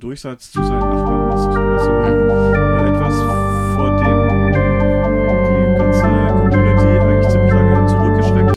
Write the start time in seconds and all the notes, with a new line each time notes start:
0.57 G1 G2 G4
0.81 D4
1.07 A#3
1.32 G3
1.56 A#4
1.81 D4
2.06 A#3
2.30 G3
2.55 D3 D5
2.79 D4
3.05 A#3
3.30 G3
3.79 D4
4.04 A#3 D5
4.30 G3
4.55 G1 G2 C5
4.80 D4
5.05 A3
5.30 F#3
5.80 D4
6.04 A3 A4
6.30 F#3
6.53 G1 G2 C5
6.78 D4
7.02 A3
7.27 F#3
7.51 A4
7.76 D4
8.00 A3
8.25 F#3
8.50 G1 G2 G4